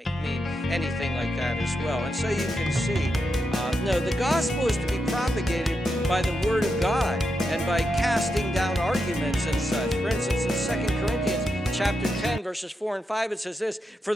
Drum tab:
HH |----------------|----------------|x-x-x-x-x-x-x-x-|x-x-x-x-x-x-x-x-|
SD |----------------|--------oo------|--o-o-------o---|----o-------o---|
T1 |----------------|-----------o----|----------------|----------------|
T2 |----------------|------------o---|----------------|----------------|
FT |----------------|--------------oo|----------------|----------------|
BD |----------------|----------------|o-o---o-o-o-----|o-o---o-o-o---o-|

HH |x-x-x-x-x-x-x-x-|x-x-x-x-x-x-x-x-|x-x-x-x-x-x-x-x-|x-x-x-x-x-x-x-x-|
SD |----o-------o---|----o-------o---|--o-o-------o---|----o-------o---|
T1 |----------------|----------------|----------------|----------------|
T2 |----------------|----------------|----------------|----------------|
FT |----------------|----------------|----------------|----------------|
BD |o-o---o-o-o-----|o-o---o-o-o-----|o-o---o-o-o-----|o-o---o-o-o-----|